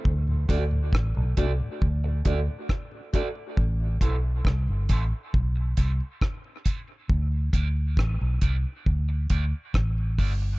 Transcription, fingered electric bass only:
X:1
M:4/4
L:1/16
Q:1/4=68
K:Dmix
V:1 name="Fingered electric bass" clef=bass
D,,2 D,,2 A,,, B,,, C,, z D,,2 D,, z4 z | A,,,2 B,,,2 C,, G,,, A,,, z B,,,2 C,, z4 z | D,,2 D,,2 A,,, B,,, C,, z D,,2 D,, z A,,,2 G,,,2 |]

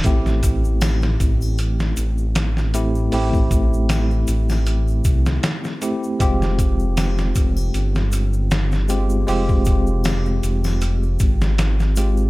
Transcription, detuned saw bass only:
X:1
M:4/4
L:1/8
Q:"Swing 16ths" 1/4=78
K:Am
V:1 name="Detuned saw bass" clef=bass
A,,,3 A,,,2 A,,,3 | A,,,3 A,,,2 C,, z2 | F,,,3 F,,, G,,,4 | F,,,3 F,,,2 _A,,,3 |]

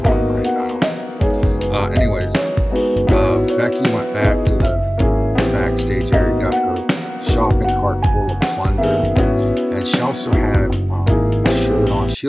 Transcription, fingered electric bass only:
X:1
M:4/4
L:1/16
Q:"Swing 16ths" 1/4=79
K:G#m
V:1 name="Fingered electric bass" clef=bass
G,,,2 z4 z F,,,4 F,,, z3 F,,, | G,,,2 z4 z G,,, F,,,2 G,,,2 =A,,,4 | G,,,2 z4 z F,,,4 F,,, z3 F,,, | G,,,2 z4 z G,,, F,,,2 G,,,2 =A,,,4 |]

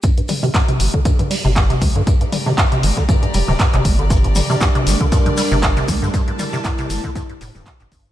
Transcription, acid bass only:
X:1
M:4/4
L:1/16
Q:"Swing 16ths" 1/4=118
K:C
V:1 name="Acid bass" clef=bass
G,, G,, G, C, G,, C, _B, D, G,, G,, G, C, G,, C, B, D, | G,, G,, G, C, G,, C, _B, D, G,, G,, G, C, G,, C, B, D, | G,, G,, G, C, G,, C, _B, D, G,, G,, G, C, G,, C, B, D, | G,, G,, G, C, G,, C, _B, D, G,, G,, A,, G,, C, G,, G,, A,, |]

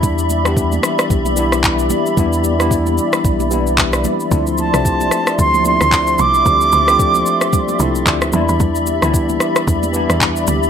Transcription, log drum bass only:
X:1
M:4/4
L:1/16
Q:"Swing 16ths" 1/4=112
K:Ephr
V:1 name="Log drum bass" clef=bass
z16 | z16 | D,,3 C,,3 z2 D,,3 D,,3 C,,2 | D,,2 D,,4 z4 C,,2 D,,2 E,, E,, |
E,,3 D,,3 z2 E,,3 E,,3 D,,2 |]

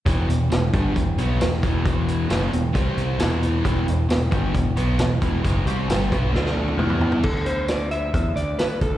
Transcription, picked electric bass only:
X:1
M:4/4
L:1/8
Q:1/4=134
K:Em
V:1 name="Picked electric bass" clef=bass
E,,, E,,, E,,, G,,, E,,, B,,, E,,, E,,,- | E,,,2 F,,, E,,, C,,2 E,,,2 | E,,, E,,, E,,, G,,, E,,, B,,, E,,, E,,, | F,,, C,, G,,, B,,, D,,2 E,,2 |
D,,4 E,, D,, z D,, |]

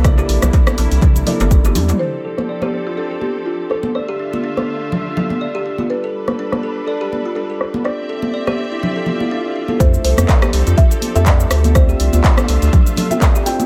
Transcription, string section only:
X:1
M:4/4
L:1/8
Q:"Swing 16ths" 1/4=123
K:Ddor
V:1 name="String section"
[C,G,DE]8 | [F,CGA]8 | [D,A,Fe]8 | [G,DAB]8 |
[CGde]8 | [F,CGA]8 | [D,A,Fe]8 |]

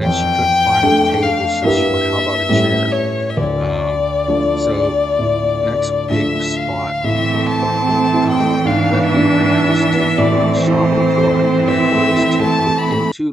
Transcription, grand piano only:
X:1
M:4/4
L:1/8
Q:1/4=76
K:Dm
V:1 name="Grand piano"
F,,2 [A,DA]2 [G,,B,EG]2 [A,,A,^CG]2 | D,,2 [A,DF]2 A,,2 [A,DF]2 | [K:Am] (3A,, A, C (3A, E A, (3^G,, B, D (3B, E B, | (3A,, A, E (3A, A A, (3E, A, E (3A, A A, |]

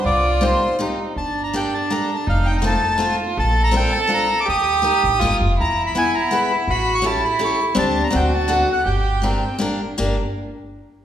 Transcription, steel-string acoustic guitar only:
X:1
M:3/4
L:1/8
Q:1/4=163
K:Cm
V:1 name="Steel-string acoustic guitar"
z2 [B,CEG] z [B,CEG] z | [K:Gm] z2 [B,DGA] z [B,DGA] z | z2 [A,CFA] z [A,CFA] z | z2 [CDFB] z [CDFB] z |
z2 [B,EGB] z [B,EGB] z | z2 [=B,=E^G=B] z [B,EGB] z | z2 [^C=EGA] z [CEGA] z | [CDGA]2 [CD^FA] z [CDFA] z |
z2 [B,DGB] z [B,DGB] z | [B,DGB] z4 z |]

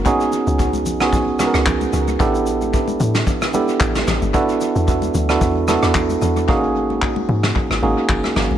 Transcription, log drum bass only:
X:1
M:4/4
L:1/16
Q:"Swing 16ths" 1/4=112
K:Elyd
V:1 name="Log drum bass" clef=bass
z3 C,,3 B,,,2 C,,3 C,,3 C,,2 | =A,,,6 =A,,2 z4 A,,,2 A,,, =G,,, | z3 E,,3 =D,,2 E,,3 E,,3 E,,2 | G,,,6 G,,2 z G,,, G,,, z F,,, z G,,, G,,, |]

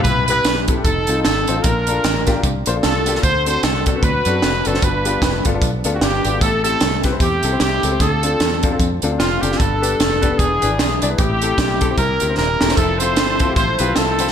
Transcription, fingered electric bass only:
X:1
M:4/4
L:1/8
Q:"Swing" 1/4=151
K:C
V:1 name="Fingered electric bass" clef=bass
C,,2 B,,,2 F,,, C,, _A,,, =A,,, | _B,,,2 A,,,2 C,, B,,, C,,2 | D,,2 C,,2 D,, ^F,, =F,,, ^F,,, | G,,,2 F,,, G,,, B,,, D,, G,,, _A,,, |
A,,,2 C,,2 E,, C,, C,, _D,, | D,,2 E,,2 F,, D,, F,,, ^F,,, | G,,,2 F,,,2 E,,, ^G,,, B,,, C,, | A,,,2 B,,,2 C,, D,, _E,,, =E,,, |
F,,,2 G,,,2 A,,, B,,, C,,2 |]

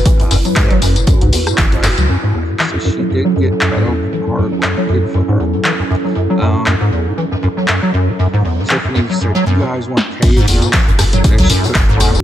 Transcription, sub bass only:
X:1
M:4/4
L:1/16
Q:"Swing 16ths" 1/4=118
K:F#m
V:1 name="Sub bass" clef=bass
z2 F,,, z2 F,,,3 z C,, z2 F,,,3 C,, | z16 | z16 | z16 |
z16 | z2 F,,, z2 F,,,3 z C,, z2 F,,,3 F,,, |]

